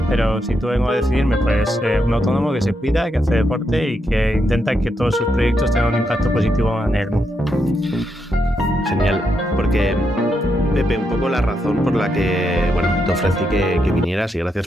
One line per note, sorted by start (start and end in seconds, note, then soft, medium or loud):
0.08 0.30 F1 loud
0.08 1.10 G3 soft
0.08 1.11 G#3 medium
0.08 1.11 D#4 medium
0.49 0.59 F1 loud
0.75 0.86 G#1 medium
0.88 1.34 G#4 medium
1.02 1.12 C2 medium
1.14 1.36 A#1 loud
1.14 1.50 G#3 medium
1.14 1.51 C4 soft
1.14 1.51 D4 medium
1.33 1.51 C5 loud
1.41 1.62 A#1 medium
1.50 1.68 D5 loud
1.67 1.79 A#2 loud
1.67 1.86 C5 medium
1.85 3.14 A#4 medium
1.94 2.05 G1 medium
2.08 2.18 F#1 medium
2.20 2.42 G1 loud
2.20 2.57 F3 medium
2.20 2.57 A#3 soft
2.20 2.58 D4 medium
2.61 2.72 G1 loud
2.88 2.98 A#1 medium
3.15 3.25 D2 medium
3.27 3.49 C2 loud
3.27 4.03 D#3 medium
3.27 4.03 F3 medium
3.27 4.03 A#3 soft
3.27 4.03 D4 medium
3.68 3.78 A#1 medium
4.07 4.28 E1 medium
4.33 4.55 F1 loud
4.33 5.09 G3 medium
4.33 5.09 G#3 soft
4.33 5.09 D#4 medium
4.74 4.84 F1 loud
5.01 5.11 G#1 medium
5.13 5.58 A#4 medium
5.28 5.37 C2 loud
5.39 5.61 A#1 loud
5.39 6.15 G#3 medium
5.39 6.15 C4 soft
5.39 6.16 D4 medium
5.57 5.75 D5 loud
5.66 5.88 A#1 loud
5.75 5.93 F5 loud
5.93 6.04 A#2 loud
5.93 6.10 D5 loud
6.11 7.39 D5 medium
6.19 6.31 G1 loud
6.19 7.48 F3 medium
6.19 7.48 A#3 soft
6.19 7.48 D4 medium
6.34 6.44 F#1 medium
6.46 6.67 G1 loud
6.86 6.96 G1 loud
7.13 7.23 A#1 loud
7.39 7.49 D2 medium
7.51 7.73 C2 loud
7.51 7.88 D#3 medium
7.51 7.88 F3 soft
7.51 7.88 A#3 soft
7.51 7.89 D4 medium
7.93 8.03 A#1 medium
8.32 8.53 E1 medium
8.32 8.60 F5 medium
8.58 8.80 F1 loud
8.58 9.64 D#3 medium
8.58 9.64 F3 medium
8.58 9.60 G3 medium
8.58 9.61 G#3 soft
8.58 9.61 D#4 medium
8.58 9.64 F4 medium
8.58 8.86 A#5 loud
8.86 8.92 G#5 loud
8.99 9.09 F1 loud
8.99 9.12 D#5 loud
9.12 9.39 F5 medium
9.25 9.35 G#1 loud
9.39 9.80 C5 medium
9.52 9.62 C2 loud
9.64 9.86 A#1 loud
9.64 10.44 D3 medium
9.64 10.40 G#3 medium
9.64 12.80 A#3 medium
9.64 10.40 C4 medium
9.64 10.41 D4 medium
9.64 10.44 G#4 medium
9.79 9.92 D5 medium
9.91 10.12 A#1 medium
9.91 10.19 C5 medium
10.17 10.29 A#2 loud
10.17 10.32 D5 medium
10.32 11.60 A#4 medium
10.43 10.55 G1 medium
10.43 11.72 F3 soft
10.43 11.76 F3 medium
10.43 11.73 A#3 soft
10.43 11.73 D4 medium
10.43 11.76 G4 medium
10.58 10.68 F#1 medium
10.71 10.92 G1 loud
11.11 11.21 G1 loud
11.38 11.48 A#1 medium
11.64 11.74 D2 medium
11.76 11.98 C2 loud
11.76 12.81 D#3 medium
11.76 12.52 D#3 soft
11.76 12.52 F3 soft
11.76 12.53 A#3 medium
11.76 12.82 D4 medium
11.76 12.53 D4 medium
11.76 13.87 F4 medium
12.18 12.28 A#1 medium
12.56 12.78 E1 medium
12.56 12.84 C5 medium
12.82 13.04 F1 loud
12.82 13.88 D#3 medium
12.82 13.88 F3 medium
12.82 13.58 G3 medium
12.82 13.58 G#3 medium
12.82 13.59 D#4 medium
12.82 13.10 F5 loud
13.09 13.24 D#5 loud
13.23 13.34 F1 loud
13.23 13.29 A#4 loud
13.36 13.63 C5 medium
13.50 13.60 G#1 loud
13.62 14.04 G#4 medium
13.77 13.87 C2 loud
13.88 14.05 A#1 loud
13.88 14.05 D3 medium
13.88 14.05 G#3 medium
13.88 14.05 A#3 medium
13.88 14.05 C4 medium
13.88 14.05 D4 medium
13.88 14.05 G#4 medium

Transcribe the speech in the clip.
Pero si tú vengo a decidirme, pues eh, un autónomo que se cuida, que hace deporte y que intenta que todos sus proyectos tengan un impacto positivo en el mundo. Genial, porque Pepe, un poco la razón por la que, bueno, te ofrecí que, vinieras y gracias